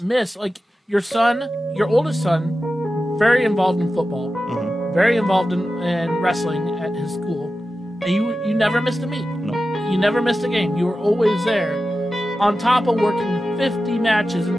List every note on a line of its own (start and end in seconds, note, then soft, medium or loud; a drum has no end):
1.11 2.82 D#3 medium
1.11 2.82 B3 medium
1.11 7.98 C#4 medium
1.11 2.82 A#4 medium
1.11 1.72 C#5 loud
1.76 1.96 B4 medium
2.63 2.83 A#4 medium
2.84 7.98 F3 medium
2.84 7.98 A#3 medium
2.84 7.98 G#4 medium
2.84 4.31 G#4 loud
4.35 4.55 B4 medium
4.56 5.17 C#5 medium
5.21 5.42 B4 medium
6.07 6.28 A#4 medium
6.29 7.55 G#4 medium
8.02 9.73 D#3 medium
8.02 9.73 B3 medium
8.02 11.44 C#4 medium
8.02 9.73 A#4 medium
8.02 8.63 C#5 loud
8.66 8.87 B4 medium
9.53 9.74 A#4 medium
9.74 11.45 F3 medium
9.74 11.45 A#3 medium
9.74 11.45 G#4 medium
9.74 11.22 G#4 loud
11.26 11.46 B4 medium
11.47 14.57 F3 medium
11.47 14.57 A#3 medium
11.47 14.57 C#4 medium
11.47 14.57 G#4 loud
11.47 12.08 C#5 medium
11.47 swell medium
12.12 12.32 B4 medium
12.98 13.19 A#4 medium
13.20 14.45 G#4 medium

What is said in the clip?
miss, like your son, your oldest son, very involved in football, Mm-hmm. very involved in, in wrestling at his school, and you you never missed a meet. Nope. You never missed a game. You were always there. On top of working 50 matches in